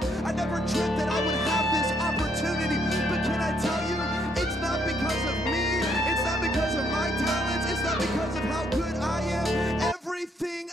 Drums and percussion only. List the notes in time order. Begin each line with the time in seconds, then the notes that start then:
0.02 kick, closed hi-hat
0.74 closed hi-hat
1.46 snare, closed hi-hat
2.19 kick, closed hi-hat
2.91 closed hi-hat
3.64 snare, closed hi-hat
4.36 kick, closed hi-hat
5.09 closed hi-hat
5.82 snare, closed hi-hat
6.54 kick, closed hi-hat
7.27 closed hi-hat
8.00 snare, closed hi-hat
8.72 kick, closed hi-hat
9.45 closed hi-hat